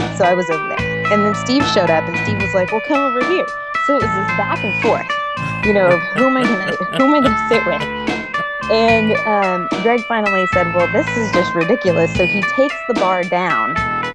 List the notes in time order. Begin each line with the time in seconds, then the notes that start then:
Already playing: A1 D5
0.24 B4, closed hi-hat
0.51 G4, closed hi-hat
0.77 A1 B4, kick, closed hi-hat
1.05 E5, closed hi-hat
1.33 D5, closed hi-hat
1.60 A1 A4, kick, snare, closed hi-hat
1.87 B4, closed hi-hat
2.13 A1 B4, snare
2.27 floor tom
2.40 A1 B4, kick, closed hi-hat
2.68 D5, closed hi-hat
2.94 E5, closed hi-hat
3.21 D5, snare, closed hi-hat
3.48 closed hi-hat
3.74 E5, closed hi-hat
4.00 A1 A4, kick, closed hi-hat
4.28 C5, closed hi-hat
4.56 B4, closed hi-hat
4.82 C5, snare, closed hi-hat
5.10 D5, closed hi-hat
5.37 A1 C5, closed hi-hat
5.63 E1 B4, kick, closed hi-hat
5.91 D5, closed hi-hat
6.18 E5, closed hi-hat
6.44 D5, snare, closed hi-hat
6.72 closed hi-hat
6.99 E5, closed hi-hat
7.26 D2 A4, kick, closed hi-hat
7.53 C5, closed hi-hat
7.80 B4, closed hi-hat
8.07 C5, snare, closed hi-hat
8.34 D5, closed hi-hat
8.61 D2 C5, closed hi-hat
8.88 A1 B4, kick, closed hi-hat
9.15 D5, closed hi-hat
9.42 E5, closed hi-hat
9.71 D5, snare, closed hi-hat
9.98 closed hi-hat
10.26 E5, closed hi-hat
10.52 A1 A4, kick, closed hi-hat
10.79 C5, closed hi-hat
11.06 B4, closed hi-hat
11.33 C5, snare, closed hi-hat
11.61 D5, closed hi-hat
11.86 A1 C5, closed hi-hat
12.15 E1 B4, kick, closed hi-hat
12.42 D5, closed hi-hat
12.69 E5, closed hi-hat
12.95 D5, snare, closed hi-hat
13.23 closed hi-hat
13.50 E5, closed hi-hat
13.76 E1 A4, kick, closed hi-hat
14.03 B4, closed hi-hat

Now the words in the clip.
So I was over there. And then Steve showed up and Steve was like, well, come over here. So it was this back and forth, you know, of who am I going to, who am I going to sit with? And um, Greg finally said, well, this is just ridiculous. So he takes the bar down